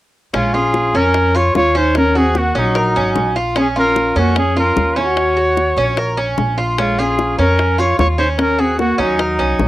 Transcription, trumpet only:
0.35 F4
0.54 G#4
0.96 A#4
1.36 C#5
1.56 C#5
1.77 C5
1.97 A#4
2.17 G#4
2.38 F#4
2.58 D#4
3.59 G#4
3.79 A#4
4.18 F#4
4.39 G#4
4.59 A#4
4.99 C#5
6.79 F4
6.99 G#4
7.38 A#4
7.80 C#5
7.99 C#5
8.19 C5
8.39 A#4
8.60 G#4
8.80 F#4
8.99 D#4

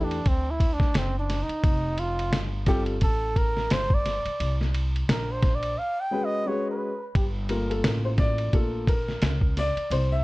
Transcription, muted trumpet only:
0.04 D4
0.28 C4
0.51 E4
0.73 D4
0.97 C4
1.19 D4
1.43 D#4
1.99 F4
2.68 G4
3.03 A4
3.37 A#4
3.72 C5
3.94 D5
5.09 A#4
5.32 C5
5.55 D5
5.78 F5
6.01 G5
6.25 D#5
6.48 C#5
6.71 B4

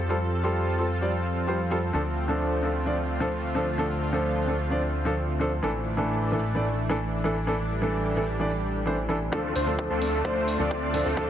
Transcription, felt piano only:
0.09 G3 C4 F4 A4
0.43 G3 C4 F4 A4
0.78 G3 C4 F4 A4
1.01 G3 C4 F4 D5
1.47 G3 C4 F4 C5
1.70 G3 C4 F4 A4
1.93 F3 C4 D4 A4
2.28 F3 C4 D4 A4
2.63 F3 C4 D4 A4
2.86 F3 C4 D4 D5
3.20 F3 C4 D4 A4
3.55 F3 C4 D4 A4
3.78 F3 C4 D4 A4
4.13 F3 C4 D4 A4
4.47 F3 C4 D4 A4
4.70 F3 C4 D4 D5
5.05 F3 C4 D4 A4
5.40 F3 C4 D4 A4
5.63 E3 A3 D4 A4
5.97 E3 A3 D4 A4
6.32 E3 A3 D4 A4
6.55 E3 A3 D4 D5
6.90 E3 A3 D4 A4
7.24 E3 A3 D4 A4
7.47 E3 A3 D4 A4
7.82 E3 A3 D4 A4
8.16 E3 A3 D4 A4
8.40 E3 A3 D4 D5
8.86 E3 A3 D4 C5
9.09 E3 A3 D4 A4
9.32 F3 C4 D4 A4
9.66 F3 C4 D4 A4
10.01 F3 C4 D4 A4
10.24 F3 C4 D4 D5
10.59 F3 C4 D4 A4
10.93 F3 C4 D4 A4
11.17 F3 C4 D4 A4

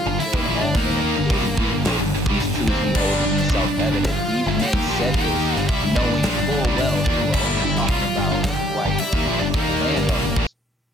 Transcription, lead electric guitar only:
Already playing: F4 F5
0.19 E4 E5
0.61 D4 D5
0.76 A#3 A#4
2.68 C4 C5
2.96 D4 D5
4.06 F4 F5
4.47 E5
4.61 G4 G5
5.16 G4 G5
5.68 E4 E5
5.97 D4 D5
6.77 D4 D5
7.05 D4 D5
7.32 E4 E5
7.61 E4 E5
7.89 F4 F5
8.43 G4 G5
9.00 E4 E5
9.40 D4 D5
9.55 A#3 A#4

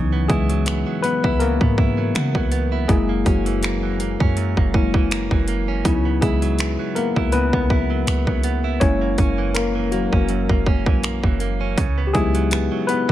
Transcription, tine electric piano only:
Already playing: E3 F#3 B3 D#4
0.28 G#3 G#4
1.02 B3 B4
1.39 A#3 A#4
2.88 G#3 A#3 E4 G#4
3.25 F#3 F#4
4.74 G#3 A#3 E4
5.85 F#3 B3 D#4 E4
6.21 G#3 G#4
6.95 A#3 A#4
7.32 B3 B4
8.80 G#3 A#3 C#4 E4 C#5
9.54 A#3 A#4
9.91 F#3 F#4
12.07 G4
12.13 F#3 G#3 B3 D#4 E4 G#4
12.87 B3 B4

